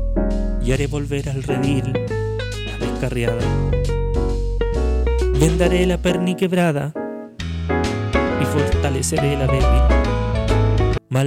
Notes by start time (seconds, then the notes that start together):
Already playing: E1 C#5
0.16 F#3 G#3 C#4 D#4
0.31 open hi-hat
0.74 A1, open hi-hat
1.19 open hi-hat
1.49 G3 B3 C#4 F#4
1.63 A1, closed hi-hat
1.95 B4
2.07 G#1 A4, open hi-hat
2.39 B4
2.52 G#4, closed hi-hat
2.66 snare
2.80 A#3 B3 C#4 F#4, snare, open hi-hat
2.95 open hi-hat
3.28 B4
3.39 F#1 A#3 C#4 E4 G#4, snare, open hi-hat
3.44 A#4
3.69 B4, kick
3.84 closed hi-hat
3.89 A#4
4.14 A#3 C#4 E4 F#4, kick, open hi-hat
4.29 open hi-hat
4.61 A#4
4.72 B1 A#3 C#4 D#4 F#4, open hi-hat
4.77 A4
5.07 A#4
5.19 F#4, closed hi-hat
5.33 snare
5.48 snare, open hi-hat
5.63 A#3 C#4 D#4 F#4, open hi-hat
6.08 A#3 C#4 D#4 F#4
6.95 A#3 C#4 D#4 G#4
7.39 E2, ride
7.69 B3 C#4 E4 F#4 G#4
7.84 G#2, snare, hi-hat pedal, ride
8.13 A3 B3 C#4 E4 F#4 G#4 C#5, muted upright bass stroke, kick, ride
8.27 F#2 G#3
8.32 B4
8.43 snare
8.58 F#3 A4, snare
8.72 E2 E3 G#4, ride
9.16 C#2 B3 E5, ride
9.46 A3 C#5
9.60 B1 B3 D5, hi-hat pedal, ride
9.88 A3 B3 C#4 D#4 E4 G#4 C#5, snare
10.04 A1 G#3 B4, ride
10.33 A3 C#5, kick
10.47 G#1 E3 B3 C#4 D#4 E4 G#4 A4, hi-hat pedal, ride
10.78 D#3 F#4, kick, ride
10.91 B1 E3, ride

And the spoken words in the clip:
y haré volver al redil la descarriada. Vendaré la perniquebrada y fortaleceré la débil, mas